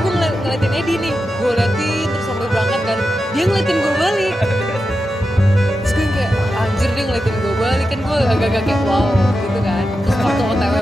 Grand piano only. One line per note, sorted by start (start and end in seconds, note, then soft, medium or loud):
0.00 0.25 E4 soft
0.00 0.25 A4 soft
0.00 0.25 D5 medium
0.14 0.46 E3 medium
0.32 0.45 E4 medium
0.32 0.46 A4 soft
0.32 0.47 D5 medium
0.47 0.59 E4 soft
0.47 0.59 A4 soft
0.47 0.60 D5 medium
0.62 1.54 A3 medium
0.94 1.09 A4 soft
0.94 1.10 B4 soft
0.94 1.10 C#5 soft
1.11 1.41 A4 soft
1.11 1.42 B4 soft
1.11 1.42 C#5 soft
1.57 2.49 G3 medium
1.88 2.01 G4 medium
1.88 2.01 B4 soft
1.88 2.02 D5 soft
2.02 2.35 G4 soft
2.02 2.35 B4 soft
2.02 2.35 D5 soft
2.50 3.43 A3 medium
2.83 2.97 A4 soft
2.83 2.97 B4 soft
2.83 2.98 C#5 medium
2.98 3.30 A4 soft
2.98 3.30 B4 soft
2.98 3.31 C#5 soft
3.46 4.38 G3 medium
3.79 3.91 G4 soft
3.79 3.91 B4 soft
3.79 3.92 D5 soft
3.92 4.25 G4 soft
3.92 4.25 B4 soft
3.92 4.25 D5 medium
4.42 5.34 A3 medium
4.73 4.87 A4 soft
4.73 4.88 B4 soft
4.73 4.89 C#5 soft
4.88 5.20 A4 soft
4.88 5.21 B4 soft
4.88 5.21 C#5 soft
5.37 6.28 G3 medium
5.68 5.82 G4 soft
5.68 5.82 B4 soft
5.68 5.83 D5 medium
5.84 6.15 G4 soft
5.84 6.15 B4 soft
5.84 6.15 D5 medium
6.31 7.23 A3 medium
6.63 6.77 A4 soft
6.63 6.77 B4 soft
6.63 6.77 C#5 medium
6.78 7.10 A4 soft
6.78 7.10 B4 soft
6.78 7.10 C#5 soft
7.25 8.17 A3 medium
7.57 7.71 A4 soft
7.57 7.71 B4 soft
7.57 7.72 E5 soft
7.72 8.04 A4 soft
7.72 8.04 B4 soft
7.72 8.04 E5 soft
8.19 8.50 A3 medium
8.36 8.51 E4 medium
8.52 8.66 A3 medium
8.66 8.83 E4 soft
8.85 8.99 A3 medium
8.99 9.13 E4 medium
9.13 9.29 G3 medium
9.31 9.43 G3 medium
9.44 9.60 G3 medium
9.62 9.77 G3 medium
9.78 9.93 G3 medium
9.94 10.08 G3 medium
10.07 10.38 A3 medium
10.26 10.40 E4 medium
10.39 10.54 A3 medium
10.53 10.71 E4 medium
10.72 10.79 A3 medium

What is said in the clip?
gue ngel- ngeliatin Edi nih. Gue liatin terus sampai berangkat kan. Dia ngeliatin gue balik. Terus gue kayak anjir dia ngeliatin gue balik. Kan gue agak-agak kayak wow gitu kan. Terus waktu OTW